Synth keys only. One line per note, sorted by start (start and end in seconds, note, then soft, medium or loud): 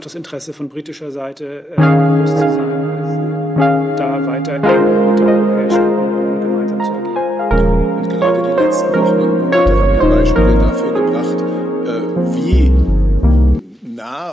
1.78 2.33 D#3 loud
1.78 2.33 C#4 medium
1.78 2.34 G#4 loud
1.83 2.35 F5 loud
2.36 3.51 D#3 medium
2.36 3.51 C#4 medium
2.36 3.52 G#4 medium
2.42 3.53 F5 medium
3.56 4.59 D#3 medium
3.56 4.60 C#4 medium
3.56 4.61 G#4 medium
3.61 4.61 F5 medium
4.63 5.18 G#3 loud
4.63 5.19 F4 loud
4.63 5.20 A#4 loud
4.69 5.21 C5 loud
5.22 5.69 G#3 medium
5.22 5.69 F4 medium
5.22 5.71 A#4 medium
5.28 5.71 D#5 medium
5.70 7.07 G#3 medium
5.70 7.08 F4 medium
5.70 6.80 A#4 medium
5.75 6.81 C5 medium
6.80 7.14 A#5 medium
7.16 7.38 C5 medium
7.16 7.38 G#5 medium
7.39 7.73 G#4 soft
7.39 7.73 F5 medium
7.51 8.55 F3 medium
7.51 8.55 G#3 soft
7.51 8.55 C#4 medium
7.51 8.24 A#4 medium
8.22 8.56 F4 medium
8.22 8.55 C#5 loud
8.57 8.92 D#4 medium
8.57 8.95 C5 loud
8.94 9.26 F3 soft
8.94 9.27 G#3 soft
8.94 9.50 C#4 medium
8.94 9.55 A#4 medium
9.52 9.98 F4 medium
9.52 9.97 C#5 loud
10.01 10.16 D#4 medium
10.01 10.15 C5 loud
10.36 10.88 F3 medium
10.36 10.88 A#3 medium
10.36 10.89 C4 medium
10.36 10.92 D#4 medium
10.36 10.97 A#4 loud
10.95 12.16 C4 medium
10.95 12.83 G#4 medium
12.16 12.48 F3 medium
12.16 12.48 A#3 soft
12.16 12.48 C4 medium
13.23 13.59 D#3 medium
13.23 13.59 G3 medium
13.23 13.59 A#3 medium